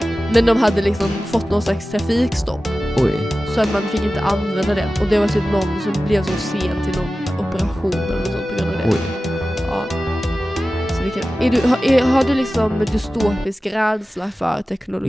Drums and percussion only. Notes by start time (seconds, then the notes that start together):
0.02 closed hi-hat
0.34 kick, closed hi-hat
0.68 snare, closed hi-hat
1.00 snare, closed hi-hat
1.33 closed hi-hat
1.66 closed hi-hat
1.99 closed hi-hat
2.32 kick, closed hi-hat
2.65 closed hi-hat
2.98 closed hi-hat
3.31 closed hi-hat
3.64 snare, closed hi-hat
3.97 closed hi-hat
4.30 closed hi-hat
4.63 closed hi-hat
4.96 kick, closed hi-hat
5.29 snare, closed hi-hat
5.62 closed hi-hat
5.94 closed hi-hat
6.27 snare, closed hi-hat
6.61 closed hi-hat
6.94 closed hi-hat
7.27 closed hi-hat
7.59 kick, closed hi-hat
7.92 closed hi-hat
8.25 closed hi-hat
8.58 closed hi-hat
8.91 snare, closed hi-hat
9.24 closed hi-hat
9.57 kick, closed hi-hat
9.90 closed hi-hat
10.23 kick, closed hi-hat
10.56 closed hi-hat
10.89 kick, closed hi-hat
11.22 snare, closed hi-hat
11.55 snare, closed hi-hat
11.88 closed hi-hat
12.21 closed hi-hat
12.54 closed hi-hat
12.87 kick, closed hi-hat
13.20 closed hi-hat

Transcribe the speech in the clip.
Men de hade liksom fått någon slags trafikstopp. Oj. Så att man fick inte använda den. Och det var typ någon som blev så sen till någon operation eller något sånt på grund av det. Oj. Ja. Så det kan, är du, har, är, har du liksom dystopisk rädsla för teknologi?